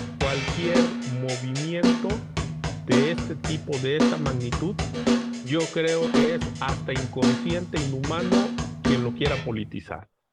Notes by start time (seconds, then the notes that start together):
0.20 kick, crash
0.48 kick, closed hi-hat
0.62 snare
0.75 snare, closed hi-hat
1.02 closed hi-hat
1.28 closed hi-hat
1.55 closed hi-hat
1.83 snare, closed hi-hat
2.09 kick, closed hi-hat
2.37 kick, closed hi-hat
2.64 kick, closed hi-hat
2.91 snare, closed hi-hat
3.18 kick, closed hi-hat
3.44 kick, closed hi-hat
3.72 closed hi-hat
4.00 snare, closed hi-hat
4.26 kick, closed hi-hat
4.40 closed hi-hat
4.52 kick, closed hi-hat
4.79 kick, closed hi-hat
4.93 snare
5.06 snare, closed hi-hat
5.33 closed hi-hat
5.46 closed hi-hat
5.59 closed hi-hat
5.87 closed hi-hat
6.01 snare
6.14 snare, closed hi-hat
6.41 kick, closed hi-hat
6.55 closed hi-hat
6.68 kick, closed hi-hat
6.96 kick, closed hi-hat
7.22 snare, closed hi-hat
7.50 kick, closed hi-hat
7.76 kick, closed hi-hat
8.04 kick, closed hi-hat
8.18 snare
8.32 snare, closed hi-hat
8.58 kick, closed hi-hat
8.85 kick, snare
9.25 kick, crash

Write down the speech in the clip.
cualquier movimiento de este tipo, de esta magnitud, yo creo que es hasta inconsciente, inhumano quien lo quiera politizar.